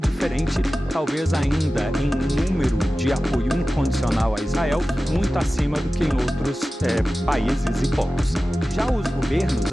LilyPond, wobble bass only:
\new Staff \with { instrumentName = "Wobble bass" } { \clef bass \time 4/4 \key f \minor \tempo 4 = 173 f,,2~ f,,8 r4 f,8~ | f,8. f,,2. f,16~ | f,8. f,,2 c,8. aes,,8 | r8. f,,4~ f,,16 f,,4 c,8 c,8 |
f,,2~ f,,8 r4 f,8~ | f,8. f,,2. f,16~ | f,8. f,,2 c,8. aes,,8 | }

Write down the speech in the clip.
diferente, talvez ainda em número de apoio incondicional a Israel, muito acima do que em outros é, países e povos. Já os governos,